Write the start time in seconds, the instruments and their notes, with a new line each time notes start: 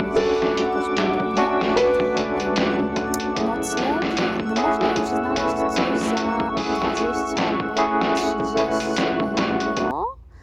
Already playing: fingered electric bass F#1, tine electric piano A3 C#4 D4 F#4 A4, ambient pad A3 F#5 B5 D6, synth texture A3
0.00 kick
0.14 tine electric piano A3 C#4 D4, felt piano A4, ambient pad A5, kick, open hi-hat
0.19 tine electric piano F#4
0.42 snare
0.57 closed hi-hat
0.97 fingered electric bass A1, snare, closed hi-hat
1.20 kick
1.36 tine electric piano A3 C#4 D4 F#4, closed hi-hat
1.61 snare
1.76 felt piano B4, closed hi-hat
2.00 kick
2.14 fingered electric bass C#2, tine electric piano A3 C#4 D4, closed hi-hat
2.19 tine electric piano A4
2.40 closed hi-hat
2.56 fingered electric bass F#1, snare, closed hi-hat
2.80 fingered electric bass C#2, kick
2.96 fingered electric bass A1, kick, closed hi-hat
3.20 closed hi-hat
3.35 fingered electric bass F#1, tine electric piano A3 C#4 E4, ambient pad C#6 E6, kick, closed hi-hat
3.39 tine electric piano G#4
3.77 snare, closed hi-hat
4.02 snare
4.17 fingered electric bass A1, snare, closed hi-hat
4.40 kick
4.56 tine electric piano A3 C#4 E4 G#4, closed hi-hat
4.81 snare
4.96 kick, closed hi-hat
5.35 fingered electric bass B1, tine electric piano A3 C#4 E4, closed hi-hat
5.40 tine electric piano B4
5.60 fingered electric bass F#1
5.76 snare, closed hi-hat
6.01 snare
6.17 closed hi-hat
6.40 kick
6.55 tine electric piano A3 C#4 E4, ambient pad F#6, kick, open hi-hat
6.60 tine electric piano G#4
6.82 snare
6.97 closed hi-hat
7.37 fingered electric bass A1, snare, closed hi-hat
7.60 kick
7.76 tine electric piano A3 C#4 E4 G#4, closed hi-hat
8.01 snare
8.17 closed hi-hat
8.40 kick
8.56 fingered electric bass C#2, tine electric piano A3 C#4 E4, closed hi-hat
8.60 tine electric piano B4
8.80 closed hi-hat
8.96 fingered electric bass F#1, snare, closed hi-hat
9.20 fingered electric bass C#2, kick
9.37 fingered electric bass A1, snare, closed hi-hat
9.60 closed hi-hat
9.75 fingered electric bass F#1, tine electric piano A3 B3 D4, ambient pad A4 F#5 B5 D6, kick, closed hi-hat
9.80 tine electric piano F#4